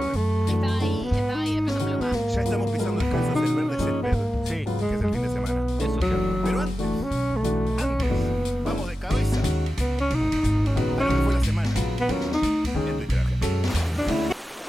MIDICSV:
0, 0, Header, 1, 6, 480
1, 0, Start_track
1, 0, Tempo, 332042
1, 189, Time_signature, 3, 2, 24, 8
1, 20707, End_track
2, 0, Start_track
2, 0, Title_t, "Grand piano"
2, 0, Program_c, 0, 0
2, 681, Note_on_c, 0, 52, 43
2, 689, Note_on_c, 0, 57, 41
2, 699, Note_on_c, 0, 62, 39
2, 700, Note_on_c, 0, 66, 49
2, 952, Note_off_c, 0, 52, 0
2, 957, Note_off_c, 0, 57, 0
2, 961, Note_off_c, 0, 62, 0
2, 962, Note_off_c, 0, 66, 0
2, 1156, Note_on_c, 0, 50, 51
2, 1160, Note_on_c, 0, 56, 46
2, 1161, Note_on_c, 0, 61, 47
2, 1174, Note_on_c, 0, 64, 56
2, 1430, Note_off_c, 0, 50, 0
2, 1432, Note_off_c, 0, 56, 0
2, 1433, Note_off_c, 0, 61, 0
2, 1439, Note_off_c, 0, 64, 0
2, 2597, Note_on_c, 0, 61, 48
2, 2598, Note_on_c, 0, 51, 52
2, 2598, Note_on_c, 0, 56, 48
2, 2613, Note_on_c, 0, 66, 57
2, 2871, Note_off_c, 0, 51, 0
2, 2871, Note_off_c, 0, 56, 0
2, 2871, Note_off_c, 0, 61, 0
2, 2878, Note_off_c, 0, 66, 0
2, 3538, Note_on_c, 0, 54, 44
2, 3543, Note_on_c, 0, 49, 45
2, 3551, Note_on_c, 0, 59, 45
2, 3553, Note_on_c, 0, 65, 53
2, 3821, Note_off_c, 0, 54, 0
2, 3824, Note_off_c, 0, 49, 0
2, 3828, Note_off_c, 0, 59, 0
2, 3829, Note_off_c, 0, 65, 0
2, 4033, Note_on_c, 0, 54, 54
2, 4037, Note_on_c, 0, 59, 46
2, 4048, Note_on_c, 0, 65, 47
2, 4049, Note_on_c, 0, 70, 60
2, 4309, Note_off_c, 0, 54, 0
2, 4311, Note_off_c, 0, 59, 0
2, 4316, Note_off_c, 0, 65, 0
2, 4317, Note_off_c, 0, 70, 0
2, 4511, Note_on_c, 0, 52, 60
2, 4513, Note_on_c, 0, 57, 48
2, 4524, Note_on_c, 0, 62, 50
2, 4531, Note_on_c, 0, 67, 60
2, 4788, Note_off_c, 0, 52, 0
2, 4789, Note_off_c, 0, 57, 0
2, 4795, Note_off_c, 0, 62, 0
2, 4798, Note_off_c, 0, 67, 0
2, 4811, Note_on_c, 0, 56, 52
2, 4816, Note_on_c, 0, 61, 50
2, 4820, Note_on_c, 0, 51, 52
2, 4826, Note_on_c, 0, 66, 56
2, 5234, Note_off_c, 0, 56, 0
2, 5236, Note_off_c, 0, 61, 0
2, 5238, Note_off_c, 0, 51, 0
2, 5241, Note_off_c, 0, 66, 0
2, 5476, Note_on_c, 0, 58, 52
2, 5478, Note_on_c, 0, 53, 57
2, 5489, Note_on_c, 0, 63, 51
2, 5497, Note_on_c, 0, 68, 62
2, 5751, Note_off_c, 0, 58, 0
2, 5752, Note_off_c, 0, 53, 0
2, 5758, Note_off_c, 0, 63, 0
2, 5761, Note_off_c, 0, 68, 0
2, 6733, Note_on_c, 0, 54, 51
2, 6736, Note_on_c, 0, 49, 54
2, 6741, Note_on_c, 0, 59, 53
2, 6743, Note_on_c, 0, 65, 60
2, 6891, Note_off_c, 0, 54, 0
2, 6893, Note_off_c, 0, 49, 0
2, 6895, Note_off_c, 0, 59, 0
2, 6896, Note_off_c, 0, 65, 0
2, 8364, Note_on_c, 0, 50, 43
2, 8364, Note_on_c, 0, 61, 41
2, 8372, Note_on_c, 0, 56, 41
2, 8374, Note_on_c, 0, 64, 48
2, 8636, Note_off_c, 0, 50, 0
2, 8637, Note_off_c, 0, 61, 0
2, 8640, Note_off_c, 0, 56, 0
2, 8642, Note_off_c, 0, 64, 0
2, 8830, Note_on_c, 0, 57, 47
2, 8831, Note_on_c, 0, 52, 51
2, 8847, Note_on_c, 0, 66, 54
2, 8849, Note_on_c, 0, 62, 47
2, 9110, Note_off_c, 0, 57, 0
2, 9111, Note_off_c, 0, 52, 0
2, 9118, Note_off_c, 0, 66, 0
2, 9119, Note_off_c, 0, 62, 0
2, 9290, Note_on_c, 0, 54, 55
2, 9295, Note_on_c, 0, 59, 49
2, 9296, Note_on_c, 0, 64, 49
2, 9312, Note_on_c, 0, 68, 58
2, 9580, Note_off_c, 0, 54, 0
2, 9583, Note_off_c, 0, 59, 0
2, 9583, Note_off_c, 0, 64, 0
2, 9591, Note_off_c, 0, 68, 0
2, 9805, Note_on_c, 0, 57, 47
2, 9811, Note_on_c, 0, 52, 50
2, 9816, Note_on_c, 0, 62, 48
2, 9825, Note_on_c, 0, 66, 55
2, 10078, Note_off_c, 0, 57, 0
2, 10081, Note_off_c, 0, 52, 0
2, 10084, Note_off_c, 0, 62, 0
2, 10088, Note_off_c, 0, 66, 0
2, 10737, Note_on_c, 0, 52, 56
2, 10750, Note_on_c, 0, 57, 53
2, 10758, Note_on_c, 0, 66, 66
2, 10759, Note_on_c, 0, 62, 52
2, 11025, Note_off_c, 0, 52, 0
2, 11031, Note_off_c, 0, 57, 0
2, 11035, Note_off_c, 0, 66, 0
2, 11036, Note_off_c, 0, 62, 0
2, 11700, Note_on_c, 0, 52, 51
2, 11707, Note_on_c, 0, 57, 47
2, 11711, Note_on_c, 0, 62, 43
2, 11716, Note_on_c, 0, 66, 57
2, 11987, Note_off_c, 0, 52, 0
2, 11991, Note_off_c, 0, 57, 0
2, 11993, Note_off_c, 0, 62, 0
2, 11995, Note_off_c, 0, 66, 0
2, 12504, Note_on_c, 0, 56, 50
2, 12506, Note_on_c, 0, 50, 53
2, 12509, Note_on_c, 0, 61, 54
2, 12516, Note_on_c, 0, 64, 63
2, 12661, Note_off_c, 0, 56, 0
2, 12662, Note_off_c, 0, 50, 0
2, 12663, Note_off_c, 0, 61, 0
2, 12667, Note_off_c, 0, 64, 0
2, 13143, Note_on_c, 0, 51, 53
2, 13146, Note_on_c, 0, 56, 48
2, 13162, Note_on_c, 0, 61, 44
2, 13168, Note_on_c, 0, 66, 52
2, 13599, Note_off_c, 0, 51, 0
2, 13610, Note_off_c, 0, 56, 0
2, 13613, Note_off_c, 0, 61, 0
2, 13617, Note_off_c, 0, 66, 0
2, 13620, Note_on_c, 0, 51, 63
2, 13632, Note_on_c, 0, 56, 52
2, 13635, Note_on_c, 0, 61, 55
2, 13638, Note_on_c, 0, 66, 63
2, 13908, Note_off_c, 0, 51, 0
2, 13914, Note_off_c, 0, 56, 0
2, 13915, Note_off_c, 0, 61, 0
2, 13917, Note_off_c, 0, 66, 0
2, 15551, Note_on_c, 0, 51, 59
2, 15552, Note_on_c, 0, 56, 55
2, 15561, Note_on_c, 0, 61, 56
2, 15563, Note_on_c, 0, 66, 70
2, 15834, Note_off_c, 0, 51, 0
2, 15834, Note_off_c, 0, 56, 0
2, 15839, Note_off_c, 0, 61, 0
2, 15840, Note_off_c, 0, 66, 0
2, 16019, Note_on_c, 0, 51, 62
2, 16032, Note_on_c, 0, 56, 61
2, 16035, Note_on_c, 0, 61, 54
2, 16047, Note_on_c, 0, 66, 66
2, 16307, Note_off_c, 0, 51, 0
2, 16314, Note_off_c, 0, 56, 0
2, 16315, Note_off_c, 0, 61, 0
2, 16322, Note_off_c, 0, 66, 0
2, 16989, Note_on_c, 0, 54, 55
2, 16994, Note_on_c, 0, 49, 56
2, 16996, Note_on_c, 0, 59, 54
2, 17001, Note_on_c, 0, 65, 60
2, 17272, Note_off_c, 0, 54, 0
2, 17275, Note_off_c, 0, 49, 0
2, 17276, Note_off_c, 0, 59, 0
2, 17278, Note_off_c, 0, 65, 0
2, 17464, Note_on_c, 0, 54, 58
2, 17475, Note_on_c, 0, 59, 51
2, 17479, Note_on_c, 0, 65, 54
2, 17485, Note_on_c, 0, 70, 60
2, 17750, Note_off_c, 0, 54, 0
2, 17755, Note_off_c, 0, 59, 0
2, 17757, Note_off_c, 0, 65, 0
2, 17760, Note_off_c, 0, 70, 0
2, 18434, Note_on_c, 0, 56, 53
2, 18436, Note_on_c, 0, 51, 67
2, 18438, Note_on_c, 0, 61, 58
2, 18444, Note_on_c, 0, 68, 67
2, 18714, Note_off_c, 0, 56, 0
2, 18715, Note_off_c, 0, 51, 0
2, 18716, Note_off_c, 0, 61, 0
2, 18719, Note_off_c, 0, 68, 0
2, 19391, Note_on_c, 0, 56, 58
2, 19392, Note_on_c, 0, 61, 50
2, 19400, Note_on_c, 0, 66, 51
2, 19408, Note_on_c, 0, 69, 64
2, 19672, Note_off_c, 0, 56, 0
2, 19672, Note_off_c, 0, 61, 0
2, 19676, Note_off_c, 0, 66, 0
2, 19680, Note_off_c, 0, 69, 0
2, 20355, Note_on_c, 0, 50, 59
2, 20364, Note_on_c, 0, 61, 52
2, 20368, Note_on_c, 0, 56, 51
2, 20370, Note_on_c, 0, 64, 64
2, 20632, Note_off_c, 0, 50, 0
2, 20637, Note_off_c, 0, 61, 0
2, 20639, Note_off_c, 0, 56, 0
2, 20640, Note_off_c, 0, 64, 0
2, 20707, End_track
3, 0, Start_track
3, 0, Title_t, "Tenor saxophone"
3, 0, Program_c, 1, 66
3, 0, Note_on_c, 1, 61, 80
3, 233, Note_on_c, 1, 57, 84
3, 255, Note_off_c, 1, 61, 0
3, 1164, Note_off_c, 1, 57, 0
3, 1173, Note_on_c, 1, 57, 75
3, 1497, Note_on_c, 1, 59, 81
3, 1519, Note_off_c, 1, 57, 0
3, 1954, Note_on_c, 1, 63, 88
3, 1976, Note_off_c, 1, 59, 0
3, 2432, Note_on_c, 1, 61, 77
3, 2454, Note_off_c, 1, 63, 0
3, 2910, Note_on_c, 1, 59, 81
3, 2932, Note_off_c, 1, 61, 0
3, 3101, Note_on_c, 1, 58, 73
3, 3122, Note_off_c, 1, 59, 0
3, 4046, Note_on_c, 1, 56, 71
3, 4068, Note_off_c, 1, 58, 0
3, 4354, Note_on_c, 1, 59, 83
3, 4376, Note_off_c, 1, 56, 0
3, 4826, Note_off_c, 1, 59, 0
3, 4844, Note_on_c, 1, 63, 86
3, 5334, Note_on_c, 1, 61, 80
3, 5356, Note_off_c, 1, 63, 0
3, 5797, Note_off_c, 1, 61, 0
3, 5826, Note_on_c, 1, 59, 72
3, 5990, Note_on_c, 1, 58, 79
3, 6012, Note_off_c, 1, 59, 0
3, 6563, Note_off_c, 1, 58, 0
3, 6947, Note_on_c, 1, 56, 75
3, 7217, Note_off_c, 1, 56, 0
3, 7266, Note_on_c, 1, 56, 71
3, 7447, Note_on_c, 1, 59, 69
3, 7469, Note_off_c, 1, 56, 0
3, 7900, Note_off_c, 1, 59, 0
3, 7914, Note_on_c, 1, 59, 73
3, 8342, Note_off_c, 1, 59, 0
3, 8399, Note_on_c, 1, 57, 70
3, 8665, Note_off_c, 1, 57, 0
3, 8700, Note_on_c, 1, 54, 78
3, 9757, Note_off_c, 1, 54, 0
3, 9853, Note_on_c, 1, 57, 70
3, 10164, Note_on_c, 1, 61, 80
3, 10185, Note_off_c, 1, 57, 0
3, 10643, Note_on_c, 1, 57, 80
3, 10664, Note_off_c, 1, 61, 0
3, 11305, Note_on_c, 1, 61, 79
3, 11327, Note_off_c, 1, 57, 0
3, 11614, Note_on_c, 1, 59, 76
3, 11635, Note_off_c, 1, 61, 0
3, 12713, Note_off_c, 1, 59, 0
3, 14167, Note_on_c, 1, 59, 67
3, 14432, Note_off_c, 1, 59, 0
3, 14461, Note_on_c, 1, 61, 89
3, 14665, Note_on_c, 1, 63, 84
3, 14687, Note_off_c, 1, 61, 0
3, 15419, Note_on_c, 1, 61, 70
3, 15441, Note_off_c, 1, 63, 0
3, 15599, Note_on_c, 1, 59, 72
3, 15621, Note_off_c, 1, 61, 0
3, 15888, Note_off_c, 1, 59, 0
3, 15902, Note_on_c, 1, 61, 98
3, 16493, Note_off_c, 1, 61, 0
3, 17348, Note_on_c, 1, 59, 85
3, 17519, Note_on_c, 1, 61, 73
3, 17540, Note_off_c, 1, 59, 0
3, 17808, Note_off_c, 1, 61, 0
3, 17839, Note_on_c, 1, 63, 93
3, 18262, Note_off_c, 1, 63, 0
3, 18304, Note_on_c, 1, 59, 56
3, 18447, Note_off_c, 1, 59, 0
3, 20211, Note_on_c, 1, 62, 79
3, 20394, Note_on_c, 1, 64, 80
3, 20415, Note_off_c, 1, 62, 0
3, 20665, Note_off_c, 1, 64, 0
3, 20707, End_track
4, 0, Start_track
4, 0, Title_t, "Upright bass"
4, 0, Program_c, 2, 32
4, 184, Note_on_c, 2, 42, 75
4, 1397, Note_off_c, 2, 42, 0
4, 1608, Note_on_c, 2, 44, 76
4, 2829, Note_off_c, 2, 44, 0
4, 3056, Note_on_c, 2, 44, 74
4, 4446, Note_off_c, 2, 44, 0
4, 4501, Note_on_c, 2, 47, 72
4, 5408, Note_off_c, 2, 47, 0
4, 5473, Note_on_c, 2, 43, 61
4, 5919, Note_off_c, 2, 43, 0
4, 5951, Note_on_c, 2, 44, 76
4, 7014, Note_off_c, 2, 44, 0
4, 7084, Note_on_c, 2, 46, 49
4, 7221, Note_off_c, 2, 46, 0
4, 7230, Note_on_c, 2, 42, 56
4, 7380, Note_off_c, 2, 42, 0
4, 7398, Note_on_c, 2, 35, 73
4, 8779, Note_off_c, 2, 35, 0
4, 8835, Note_on_c, 2, 30, 69
4, 10047, Note_off_c, 2, 30, 0
4, 10273, Note_on_c, 2, 35, 68
4, 11659, Note_off_c, 2, 35, 0
4, 11706, Note_on_c, 2, 30, 76
4, 13096, Note_off_c, 2, 30, 0
4, 13164, Note_on_c, 2, 32, 69
4, 13629, Note_off_c, 2, 32, 0
4, 13640, Note_on_c, 2, 39, 84
4, 14106, Note_off_c, 2, 39, 0
4, 14129, Note_on_c, 2, 37, 78
4, 14591, Note_off_c, 2, 37, 0
4, 14608, Note_on_c, 2, 35, 70
4, 14752, Note_off_c, 2, 35, 0
4, 14752, Note_on_c, 2, 32, 57
4, 14914, Note_off_c, 2, 32, 0
4, 14923, Note_on_c, 2, 30, 62
4, 15071, Note_off_c, 2, 30, 0
4, 15083, Note_on_c, 2, 32, 85
4, 15548, Note_off_c, 2, 32, 0
4, 15560, Note_on_c, 2, 34, 82
4, 16026, Note_off_c, 2, 34, 0
4, 16033, Note_on_c, 2, 35, 75
4, 16494, Note_off_c, 2, 35, 0
4, 16503, Note_on_c, 2, 32, 87
4, 16977, Note_off_c, 2, 32, 0
4, 16995, Note_on_c, 2, 34, 80
4, 17463, Note_off_c, 2, 34, 0
4, 17476, Note_on_c, 2, 39, 77
4, 17944, Note_off_c, 2, 39, 0
4, 17955, Note_on_c, 2, 38, 85
4, 18408, Note_off_c, 2, 38, 0
4, 18417, Note_on_c, 2, 37, 77
4, 18893, Note_off_c, 2, 37, 0
4, 18918, Note_on_c, 2, 35, 75
4, 19383, Note_off_c, 2, 35, 0
4, 19389, Note_on_c, 2, 42, 93
4, 19849, Note_off_c, 2, 42, 0
4, 19858, Note_on_c, 2, 40, 83
4, 20321, Note_off_c, 2, 40, 0
4, 20330, Note_on_c, 2, 38, 78
4, 20707, Note_off_c, 2, 38, 0
4, 20707, End_track
5, 0, Start_track
5, 0, Title_t, "Muted upright bass strokes"
5, 1450, Note_on_c, 9, 29, 31
5, 1594, Note_off_c, 9, 29, 0
5, 2888, Note_on_c, 9, 29, 34
5, 3032, Note_off_c, 9, 29, 0
5, 10108, Note_on_c, 9, 29, 33
5, 10252, Note_off_c, 9, 29, 0
5, 20707, End_track
6, 0, Start_track
6, 0, Title_t, "Drums"
6, 19, Note_on_c, 9, 46, 35
6, 163, Note_off_c, 9, 46, 0
6, 193, Note_on_c, 9, 46, 37
6, 338, Note_off_c, 9, 46, 0
6, 678, Note_on_c, 9, 42, 44
6, 823, Note_off_c, 9, 42, 0
6, 982, Note_on_c, 9, 46, 33
6, 1127, Note_off_c, 9, 46, 0
6, 1156, Note_on_c, 9, 46, 35
6, 1300, Note_off_c, 9, 46, 0
6, 1639, Note_on_c, 9, 46, 37
6, 1784, Note_off_c, 9, 46, 0
6, 2106, Note_on_c, 9, 42, 47
6, 2251, Note_off_c, 9, 42, 0
6, 2421, Note_on_c, 9, 46, 33
6, 2423, Note_on_c, 9, 38, 40
6, 2566, Note_off_c, 9, 46, 0
6, 2567, Note_off_c, 9, 38, 0
6, 2591, Note_on_c, 9, 42, 41
6, 2736, Note_off_c, 9, 42, 0
6, 2905, Note_on_c, 9, 46, 31
6, 3049, Note_off_c, 9, 46, 0
6, 3066, Note_on_c, 9, 46, 37
6, 3068, Note_on_c, 9, 38, 33
6, 3211, Note_off_c, 9, 46, 0
6, 3212, Note_off_c, 9, 38, 0
6, 3376, Note_on_c, 9, 36, 47
6, 3520, Note_off_c, 9, 36, 0
6, 3549, Note_on_c, 9, 42, 45
6, 3693, Note_off_c, 9, 42, 0
6, 3857, Note_on_c, 9, 46, 34
6, 4001, Note_off_c, 9, 46, 0
6, 4037, Note_on_c, 9, 46, 36
6, 4182, Note_off_c, 9, 46, 0
6, 4338, Note_on_c, 9, 51, 63
6, 4339, Note_on_c, 9, 36, 71
6, 4483, Note_off_c, 9, 51, 0
6, 4484, Note_off_c, 9, 36, 0
6, 4999, Note_on_c, 9, 42, 46
6, 5144, Note_off_c, 9, 42, 0
6, 5476, Note_on_c, 9, 42, 43
6, 5620, Note_off_c, 9, 42, 0
6, 5961, Note_on_c, 9, 46, 36
6, 6106, Note_off_c, 9, 46, 0
6, 6269, Note_on_c, 9, 36, 53
6, 6413, Note_off_c, 9, 36, 0
6, 6444, Note_on_c, 9, 42, 49
6, 6588, Note_off_c, 9, 42, 0
6, 6746, Note_on_c, 9, 46, 34
6, 6890, Note_off_c, 9, 46, 0
6, 6919, Note_on_c, 9, 46, 34
6, 7064, Note_off_c, 9, 46, 0
6, 7410, Note_on_c, 9, 46, 36
6, 7554, Note_off_c, 9, 46, 0
6, 7890, Note_on_c, 9, 42, 46
6, 8035, Note_off_c, 9, 42, 0
6, 8212, Note_on_c, 9, 46, 34
6, 8357, Note_off_c, 9, 46, 0
6, 8379, Note_on_c, 9, 42, 41
6, 8523, Note_off_c, 9, 42, 0
6, 8684, Note_on_c, 9, 36, 76
6, 8692, Note_on_c, 9, 51, 66
6, 8828, Note_off_c, 9, 36, 0
6, 8836, Note_off_c, 9, 51, 0
6, 9329, Note_on_c, 9, 42, 45
6, 9473, Note_off_c, 9, 42, 0
6, 9631, Note_on_c, 9, 46, 37
6, 9776, Note_off_c, 9, 46, 0
6, 9812, Note_on_c, 9, 46, 37
6, 9956, Note_off_c, 9, 46, 0
6, 10285, Note_on_c, 9, 46, 39
6, 10429, Note_off_c, 9, 46, 0
6, 10758, Note_on_c, 9, 42, 45
6, 10903, Note_off_c, 9, 42, 0
6, 11078, Note_on_c, 9, 46, 33
6, 11223, Note_off_c, 9, 46, 0
6, 11248, Note_on_c, 9, 42, 46
6, 11393, Note_off_c, 9, 42, 0
6, 11556, Note_on_c, 9, 36, 71
6, 11560, Note_on_c, 9, 51, 64
6, 11701, Note_off_c, 9, 36, 0
6, 11705, Note_off_c, 9, 51, 0
6, 12215, Note_on_c, 9, 42, 45
6, 12359, Note_off_c, 9, 42, 0
6, 12516, Note_on_c, 9, 46, 35
6, 12661, Note_off_c, 9, 46, 0
6, 12685, Note_on_c, 9, 46, 39
6, 12830, Note_off_c, 9, 46, 0
6, 13162, Note_on_c, 9, 51, 57
6, 13306, Note_off_c, 9, 51, 0
6, 13477, Note_on_c, 9, 38, 58
6, 13621, Note_off_c, 9, 38, 0
6, 13648, Note_on_c, 9, 44, 57
6, 13648, Note_on_c, 9, 51, 64
6, 13792, Note_off_c, 9, 44, 0
6, 13792, Note_off_c, 9, 51, 0
6, 13966, Note_on_c, 9, 51, 42
6, 14111, Note_off_c, 9, 51, 0
6, 14130, Note_on_c, 9, 44, 57
6, 14130, Note_on_c, 9, 51, 63
6, 14275, Note_off_c, 9, 44, 0
6, 14275, Note_off_c, 9, 51, 0
6, 14434, Note_on_c, 9, 51, 41
6, 14579, Note_off_c, 9, 51, 0
6, 14608, Note_on_c, 9, 51, 57
6, 14752, Note_off_c, 9, 51, 0
6, 14918, Note_on_c, 9, 51, 66
6, 15063, Note_off_c, 9, 51, 0
6, 15089, Note_on_c, 9, 44, 51
6, 15233, Note_off_c, 9, 44, 0
6, 15406, Note_on_c, 9, 51, 44
6, 15551, Note_off_c, 9, 51, 0
6, 15569, Note_on_c, 9, 51, 57
6, 15713, Note_off_c, 9, 51, 0
6, 16049, Note_on_c, 9, 51, 58
6, 16194, Note_off_c, 9, 51, 0
6, 16359, Note_on_c, 9, 51, 46
6, 16504, Note_off_c, 9, 51, 0
6, 16525, Note_on_c, 9, 44, 53
6, 16525, Note_on_c, 9, 51, 65
6, 16670, Note_off_c, 9, 44, 0
6, 16670, Note_off_c, 9, 51, 0
6, 16833, Note_on_c, 9, 51, 44
6, 16834, Note_on_c, 9, 38, 48
6, 16978, Note_off_c, 9, 51, 0
6, 16979, Note_off_c, 9, 38, 0
6, 16994, Note_on_c, 9, 44, 52
6, 16994, Note_on_c, 9, 51, 61
6, 17138, Note_off_c, 9, 44, 0
6, 17138, Note_off_c, 9, 51, 0
6, 17315, Note_on_c, 9, 51, 47
6, 17459, Note_off_c, 9, 51, 0
6, 17478, Note_on_c, 9, 51, 59
6, 17622, Note_off_c, 9, 51, 0
6, 17640, Note_on_c, 9, 38, 28
6, 17785, Note_off_c, 9, 38, 0
6, 17805, Note_on_c, 9, 38, 44
6, 17950, Note_off_c, 9, 38, 0
6, 17971, Note_on_c, 9, 44, 49
6, 17971, Note_on_c, 9, 51, 63
6, 18115, Note_off_c, 9, 44, 0
6, 18115, Note_off_c, 9, 51, 0
6, 18277, Note_on_c, 9, 36, 51
6, 18282, Note_on_c, 9, 51, 67
6, 18422, Note_off_c, 9, 36, 0
6, 18427, Note_off_c, 9, 51, 0
6, 18934, Note_on_c, 9, 51, 60
6, 19078, Note_off_c, 9, 51, 0
6, 19403, Note_on_c, 9, 44, 52
6, 19403, Note_on_c, 9, 51, 64
6, 19547, Note_off_c, 9, 44, 0
6, 19547, Note_off_c, 9, 51, 0
6, 19712, Note_on_c, 9, 51, 48
6, 19713, Note_on_c, 9, 38, 53
6, 19856, Note_off_c, 9, 51, 0
6, 19858, Note_off_c, 9, 38, 0
6, 19871, Note_on_c, 9, 44, 61
6, 19871, Note_on_c, 9, 51, 57
6, 20015, Note_off_c, 9, 44, 0
6, 20015, Note_off_c, 9, 51, 0
6, 20357, Note_on_c, 9, 51, 59
6, 20502, Note_off_c, 9, 51, 0
6, 20660, Note_on_c, 9, 38, 46
6, 20707, Note_off_c, 9, 38, 0
6, 20707, End_track
0, 0, End_of_file